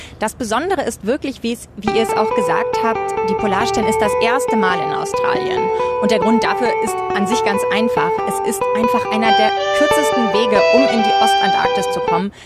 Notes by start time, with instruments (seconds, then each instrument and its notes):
1.88 clean electric guitar G4
2.09 clean electric guitar A4
2.31 clean electric guitar B4
2.73 clean electric guitar A4
2.95 clean electric guitar G4
3.17 clean electric guitar A4
3.39 clean electric guitar G4
3.61 clean electric guitar G4
3.83 clean electric guitar A4
4.05 clean electric guitar B4
4.48 clean electric guitar A4
4.70 clean electric guitar G4
5.14 clean electric guitar B4
5.35 clean electric guitar F#4
5.57 clean electric guitar A4
5.80 clean electric guitar B4
6.22 clean electric guitar A4
6.44 clean electric guitar G4
6.66 clean electric guitar A4
6.87 clean electric guitar F#4
7.10 clean electric guitar F#4
7.32 clean electric guitar A4
7.54 clean electric guitar B4
7.97 clean electric guitar A4
8.19 clean electric guitar G4
8.61 clean electric guitar B4
8.84 clean electric guitar B4
9.05 clean electric guitar G4
9.26 clean electric guitar G4, violin G5
9.60 violin D5
9.91 clean electric guitar A4
10.12 clean electric guitar G4
10.34 clean electric guitar B4
10.55 clean electric guitar B4, violin E5
10.78 clean electric guitar G4
10.88 violin F#5
10.99 clean electric guitar G4, violin G5
11.65 clean electric guitar B4
12.08 clean electric guitar A4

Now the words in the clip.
Das Besondere ist wirklich, wie, es, wie ihr es auch gesagt habt, die Polarstern ist das erste Mal in Australien. Und der Grund dafür ist an sich ganz einfach. Es ist einfach einer der kürzesten Wege, um in die Ostantarktis zu kommen,